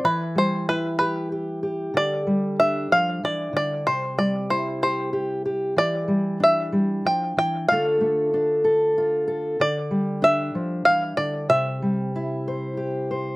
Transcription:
<<
  \new Staff \with { instrumentName = "Five-string banjo" } { \time 6/8 \key e \phrygian \tempo 4. = 63 b'8 c''8 b'8 b'4 r8 | d''4 e''8 f''8 d''8 d''8 | c''8 d''8 c''8 c''4 r8 | d''4 e''4 g''8 g''8 |
f''2 r4 | d''4 e''4 f''8 d''8 | e''2 r4 | }
  \new Staff \with { instrumentName = "Steel-string acoustic guitar" } { \time 6/8 \key e \phrygian << { r4 e'8 g'8 g'8 g'8 | r4 d'2 | r4 e'8 g'8 g'8 g'8 | r4 d'2 |
<a d' f' a'>4 d'8 a'8 f'8 a'8 | r4 d'2 | r4 e'8 c''8 g'8 c''8 | } \\ { e8 g2~ g8 | d8 g4 f8 e8 d8 | c8 g2~ g8 | e8 g4 g8 f8 e8 |
d8 a2~ a8 | d8 g4 f8 e8 d8 | c8 g2~ g8 | } >> }
>>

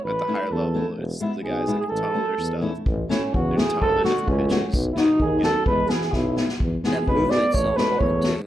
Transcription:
<<
  \new Staff \with { instrumentName = "Flugelhorn" } { \time 2/4 \key a \major \tempo 4 = 128 b'4 a'8. r16 | r8 e'8 gis'8. gis'16 | a'4. r8 | r8 cis'8 fis'8 gis'8 |
a'8 fis'8 cis'8. r16 | r16. e'32 dis'8 gis'8 a'8 | b'8 gis'8 e'8. r16 | r8 gis'8 b'8 d''8 |
cis''8 b'8 cis''8. r16 | }
  \new Staff \with { instrumentName = "Steel-string acoustic guitar" } { \time 2/4 \key a \major r8 <a cis' e'>8 r8 <a cis' e'>8 | r8 <gis b e'>8 r8 <gis b e'>8 | r8 <a cis' e'>8 r8 <a cis' e'>8 | r8 <a cis' e'>8 r8 <a cis' e'>8 |
r8 <a cis' fis'>8 r8 <a cis' fis'>8 | r8 <b dis' fis'>8 r8 <b dis' fis'>8 | r8 <b e' gis'>8 r8 <b e' gis'>8 | r8 <b e' gis'>8 r8 <b e' gis'>8 |
r8 <cis' e' a'>8 r8 <cis' e' a'>8 | }
  \new Staff \with { instrumentName = "Euphonium" } { \clef bass \time 2/4 \key a \major r2 | r2 | r2 | r8 a,8 cis8 e8 |
fis8 d8 a,8. r16 | r16. cis32 b,8 dis8 fis8 | gis8 e8 b,8. r16 | r8 e8 gis8 b8 |
a8 gis8 a8. r16 | }
  \new Staff \with { instrumentName = "Tuba" } { \clef bass \time 2/4 \key a \major a,,8 r8 e,4 | e,,8 r8 b,,4 | a,,8 r8 e,4 | a,,8 r8 e,4 |
fis,,8 r8 cis,4 | b,,8 r8 dis,4 | e,8 r8 b,,4 | e,8 r8 b,,4 |
a,,8 r8 e,4 | }
  \new DrumStaff \with { instrumentName = "Drums" } \drummode { \time 2/4 r4 r4 | r4 r4 | r4 r4 | bd8 sn8 bd8 sn8 |
bd8 sn8 bd8 sn8 | bd8 sn8 bd8 sn8 | bd8 sn16 sn16 <bd sn>8 sn16 sn16 | bd8 sn8 bd8 sn8 |
bd8 sn8 bd8 sn8 | }
>>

